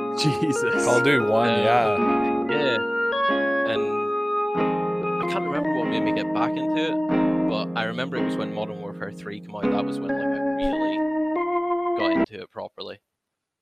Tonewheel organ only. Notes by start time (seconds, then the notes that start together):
Already playing: G#4
0.56 A#4
1.20 G#4
1.85 G#4
2.49 A#4
3.12 C#5
3.76 G#4
4.61 G#4
5.03 G#4
5.23 F4
5.55 D4
5.65 D#4
10.09 C#4
10.73 D#4
11.36 F4
12.00 E4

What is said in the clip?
Jesus. Call of Duty 1, Um, yeah. Yeah, and I can't remember what made me get back into it, but I remember it was when Modern Warfare Three came out. That was when like I really got into it properly.